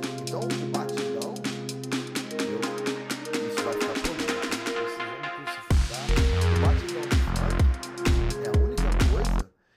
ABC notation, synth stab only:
X:1
M:4/4
L:1/8
Q:"Swing 16ths" 1/4=127
K:Fm
V:1 name="Synth stab"
z3 [A,CF] z4 | z3 [A,CF] z3 [A,CF] | [A,CF] z [A,CF] z [A,CF] [A,CF] [A,CF] [A,CF] | z8 |
z8 |]